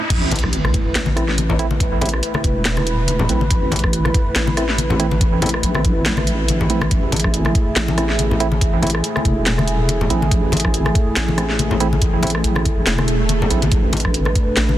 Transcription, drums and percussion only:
0.10 kick, closed hi-hat, crash
0.31 closed hi-hat, high conga, low conga
0.36 closed hi-hat
0.39 closed hi-hat
0.43 kick, cross-stick
0.53 closed hi-hat
0.65 cross-stick, high conga
0.74 kick, closed hi-hat
0.95 snare, closed hi-hat
1.06 high conga
1.17 cross-stick, closed hi-hat
1.29 snare
1.38 closed hi-hat, high conga
1.50 low conga
1.59 closed hi-hat
1.71 high conga
1.80 kick, closed hi-hat
2.01 closed hi-hat, high conga, low conga
2.06 closed hi-hat
2.09 closed hi-hat
2.14 cross-stick
2.23 closed hi-hat
2.34 cross-stick, high conga
2.44 kick, closed hi-hat
2.65 snare, closed hi-hat
2.77 cross-stick, high conga
2.87 closed hi-hat
3.08 closed hi-hat, high conga
3.19 low conga
3.29 closed hi-hat
3.41 high conga
3.50 kick, closed hi-hat
3.72 closed hi-hat, high conga, low conga
3.76 closed hi-hat
3.79 closed hi-hat
3.84 kick, cross-stick
3.93 closed hi-hat
4.05 cross-stick, high conga
4.14 kick, closed hi-hat
4.36 snare, closed hi-hat
4.47 high conga
4.57 cross-stick, closed hi-hat
4.69 snare
4.78 closed hi-hat, high conga
4.90 low conga
5.00 closed hi-hat
5.11 high conga
5.21 kick, closed hi-hat
5.42 closed hi-hat, high conga, low conga
5.46 closed hi-hat
5.49 closed hi-hat
5.54 cross-stick
5.63 closed hi-hat
5.75 cross-stick, high conga
5.85 kick, closed hi-hat
6.06 snare, closed hi-hat
6.17 cross-stick, high conga
6.27 closed hi-hat
6.48 closed hi-hat, high conga
6.61 low conga
6.70 closed hi-hat
6.81 cross-stick, high conga
6.91 kick, closed hi-hat
7.12 closed hi-hat, high conga, low conga
7.16 closed hi-hat
7.20 closed hi-hat
7.24 kick, cross-stick
7.34 closed hi-hat
7.45 cross-stick, high conga
7.55 kick, closed hi-hat
7.76 snare, closed hi-hat
7.88 high conga
7.98 cross-stick, closed hi-hat
8.09 snare
8.19 closed hi-hat, high conga
8.31 low conga
8.40 closed hi-hat
8.52 high conga
8.61 kick, closed hi-hat
8.82 closed hi-hat, high conga, low conga
8.87 closed hi-hat
8.90 closed hi-hat
8.95 cross-stick
9.04 closed hi-hat
9.16 cross-stick, high conga
9.25 kick, closed hi-hat
9.46 snare, closed hi-hat
9.58 cross-stick, high conga
9.68 closed hi-hat
9.89 closed hi-hat, high conga
10.01 low conga
10.10 closed hi-hat
10.22 high conga
10.31 kick, closed hi-hat
10.52 closed hi-hat, high conga, low conga
10.57 closed hi-hat
10.60 closed hi-hat
10.65 kick, cross-stick
10.74 closed hi-hat
10.86 cross-stick, high conga
10.95 kick, closed hi-hat
11.17 snare, closed hi-hat
11.28 high conga
11.38 cross-stick, closed hi-hat
11.50 snare
11.59 closed hi-hat, high conga
11.71 low conga
11.80 closed hi-hat
11.93 high conga
12.02 kick, closed hi-hat
12.23 closed hi-hat, high conga, low conga
12.27 closed hi-hat
12.30 closed hi-hat
12.35 cross-stick
12.44 closed hi-hat
12.56 cross-stick, high conga
12.65 kick, closed hi-hat
12.87 snare, closed hi-hat
12.98 cross-stick, high conga
13.08 closed hi-hat
13.29 closed hi-hat, high conga
13.42 low conga
13.51 closed hi-hat
13.62 closed hi-hat, high conga
13.72 kick, closed hi-hat
13.93 closed hi-hat, high conga, low conga
13.97 closed hi-hat
14.00 closed hi-hat
14.05 kick, cross-stick
14.14 closed hi-hat
14.25 cross-stick, high conga
14.35 kick, closed hi-hat
14.57 snare, closed hi-hat
14.69 high conga

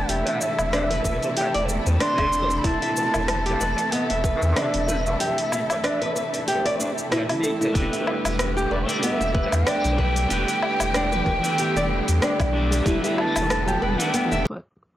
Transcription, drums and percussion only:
0.09 open hi-hat, shaker
0.27 open hi-hat
0.41 shaker
0.59 low woodblock, shaker
0.73 cross-stick, open hi-hat, shaker
0.91 open hi-hat
1.05 kick, shaker
1.23 open hi-hat, shaker
1.37 open hi-hat, shaker
1.54 open hi-hat
1.69 shaker
1.86 shaker
2.00 cross-stick, open hi-hat, shaker
2.18 kick, open hi-hat, low woodblock
2.33 shaker
2.50 shaker
2.64 kick, open hi-hat, shaker
2.82 open hi-hat
2.97 shaker
3.14 low woodblock, shaker
3.28 cross-stick, open hi-hat, shaker
3.46 open hi-hat
3.61 shaker
3.78 open hi-hat, shaker
3.92 open hi-hat, shaker
4.10 open hi-hat
4.24 kick, shaker
4.42 shaker
4.56 cross-stick, open hi-hat, shaker
4.74 open hi-hat
4.89 shaker
5.07 shaker
5.20 open hi-hat, shaker
5.38 open hi-hat
5.52 low woodblock, shaker
5.70 open hi-hat, low woodblock, shaker
5.84 cross-stick, open hi-hat, shaker
6.02 open hi-hat
6.16 shaker
6.34 open hi-hat, shaker
6.48 open hi-hat, shaker
6.66 cross-stick, open hi-hat
6.80 shaker
6.98 shaker
7.12 cross-stick, open hi-hat, shaker
7.29 open hi-hat, low woodblock
7.44 shaker
7.62 shaker
7.75 kick, open hi-hat, shaker
7.93 open hi-hat, shaker
8.07 low woodblock
8.25 open hi-hat, low woodblock, shaker
8.39 cross-stick, open hi-hat, shaker
8.58 shaker
8.89 open hi-hat, shaker
9.03 open hi-hat, shaker
9.21 shaker
9.35 kick
9.52 open hi-hat, low woodblock, shaker
9.67 cross-stick, open hi-hat, shaker
9.84 open hi-hat, shaker
9.98 kick
10.16 open hi-hat, shaker
10.30 open hi-hat, shaker
10.48 open hi-hat, shaker
10.62 low woodblock
10.80 open hi-hat, low woodblock, shaker
10.94 cross-stick, open hi-hat, shaker
11.12 shaker
11.26 kick
11.44 open hi-hat, shaker
11.58 open hi-hat, shaker
11.77 shaker
12.08 open hi-hat, shaker
12.22 cross-stick, open hi-hat, shaker
12.40 kick, open hi-hat, low woodblock, shaker
12.72 open hi-hat, shaker
12.86 kick, open hi-hat, shaker
13.04 open hi-hat, shaker
13.18 low woodblock
13.36 open hi-hat, low woodblock, shaker
13.50 cross-stick, open hi-hat, shaker
13.68 shaker
14.00 open hi-hat, shaker
14.14 open hi-hat, shaker
14.32 shaker

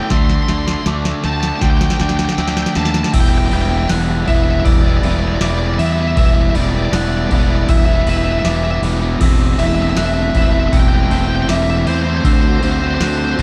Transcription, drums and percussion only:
0.10 kick, snare
0.30 snare
0.48 snare
0.68 snare
0.86 snare
1.05 snare
1.24 snare
1.43 snare
1.61 kick, snare
1.81 snare
1.90 snare
1.99 snare
2.09 snare
2.19 snare
2.29 snare
2.38 snare
2.47 snare
2.57 snare
2.66 snare
2.75 snare
2.85 snare
2.94 snare
3.04 snare
3.14 kick, open hi-hat, crash
3.51 open hi-hat
3.89 snare, open hi-hat
4.28 kick, open hi-hat
4.65 kick, open hi-hat
5.03 open hi-hat
5.41 snare, open hi-hat
5.79 open hi-hat
6.17 kick, open hi-hat
6.55 open hi-hat
6.93 snare, open hi-hat
7.31 kick, open hi-hat
7.69 kick, open hi-hat
8.07 open hi-hat
8.45 snare, open hi-hat
8.83 open hi-hat
9.21 kick, crash
9.59 open hi-hat
9.97 snare, open hi-hat
10.35 kick, open hi-hat
10.73 kick, open hi-hat
11.11 open hi-hat
11.49 snare, open hi-hat
11.87 open hi-hat
12.25 kick, open hi-hat
12.63 open hi-hat
13.00 snare, open hi-hat
13.39 kick, open hi-hat

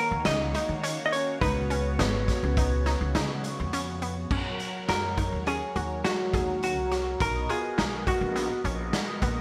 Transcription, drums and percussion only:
0.25 snare, closed hi-hat
0.54 closed hi-hat
0.84 closed hi-hat
1.13 closed hi-hat
1.41 kick, closed hi-hat
1.71 closed hi-hat
1.99 snare, closed hi-hat
2.28 kick, snare, closed hi-hat
2.57 kick, closed hi-hat
2.86 snare, closed hi-hat
3.15 snare, closed hi-hat
3.44 closed hi-hat
3.73 closed hi-hat
4.02 closed hi-hat
4.31 kick, crash
4.60 closed hi-hat
4.89 snare, closed hi-hat
5.18 kick, closed hi-hat
5.47 closed hi-hat
5.76 closed hi-hat
6.05 snare, closed hi-hat
6.33 kick, closed hi-hat
6.63 closed hi-hat
6.92 snare, closed hi-hat
7.20 kick, closed hi-hat
7.50 closed hi-hat
7.79 snare, closed hi-hat
8.07 kick, closed hi-hat
8.36 snare, closed hi-hat
8.65 closed hi-hat
8.93 snare, closed hi-hat
9.22 kick, closed hi-hat

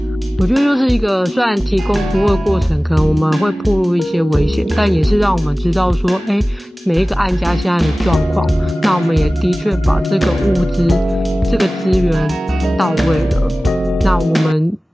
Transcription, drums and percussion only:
0.22 closed hi-hat
0.39 kick, closed hi-hat
0.56 cross-stick, closed hi-hat
0.89 kick, closed hi-hat
1.08 closed hi-hat
1.26 closed hi-hat
1.57 closed hi-hat
1.77 closed hi-hat
1.94 cross-stick, closed hi-hat
2.10 closed hi-hat
2.28 kick, closed hi-hat
2.46 closed hi-hat
2.61 kick, closed hi-hat
2.97 kick, closed hi-hat
3.17 closed hi-hat
3.32 cross-stick, closed hi-hat
3.65 kick, closed hi-hat
3.84 closed hi-hat
4.01 closed hi-hat
4.32 kick, closed hi-hat
4.53 closed hi-hat
4.70 cross-stick, closed hi-hat
4.86 closed hi-hat
5.03 kick, closed hi-hat
5.22 closed hi-hat
5.38 closed hi-hat
5.57 closed hi-hat
5.73 closed hi-hat
5.90 kick, closed hi-hat
6.08 cross-stick, closed hi-hat
6.27 closed hi-hat
6.40 kick, closed hi-hat
6.60 closed hi-hat
6.77 closed hi-hat
6.94 cross-stick, closed hi-hat
7.08 closed hi-hat
7.29 cross-stick, closed hi-hat
7.45 snare, closed hi-hat
7.62 closed hi-hat
7.79 snare, closed hi-hat
7.98 snare, closed hi-hat
8.13 kick, closed hi-hat, shaker
8.33 shaker
8.49 kick, closed hi-hat
8.68 closed hi-hat, shaker
8.83 finger snap, snare, closed hi-hat, shaker
8.85 finger snap
9.02 shaker
9.16 kick, closed hi-hat, shaker
9.36 closed hi-hat, shaker
9.52 closed hi-hat, shaker
9.71 shaker
9.84 kick, closed hi-hat, shaker
10.05 closed hi-hat, shaker
10.21 finger snap, snare, closed hi-hat, shaker
10.24 finger snap
10.38 closed hi-hat
10.43 shaker
10.55 closed hi-hat
10.74 closed hi-hat, shaker
10.89 kick, closed hi-hat, shaker
11.09 shaker
11.25 closed hi-hat
11.42 kick, closed hi-hat, shaker
11.60 finger snap, snare, closed hi-hat, shaker
11.79 shaker
11.93 kick, closed hi-hat, shaker
12.12 closed hi-hat, shaker
12.29 closed hi-hat, shaker
12.47 shaker
12.60 closed hi-hat, shaker
12.81 closed hi-hat, shaker
12.97 finger snap, snare, closed hi-hat, shaker
13.00 finger snap
13.14 closed hi-hat
13.19 shaker
13.31 kick, closed hi-hat
13.50 closed hi-hat, shaker
13.65 kick, closed hi-hat, shaker
13.85 shaker
14.01 kick, closed hi-hat
14.20 closed hi-hat, shaker
14.35 finger snap, snare, closed hi-hat, shaker

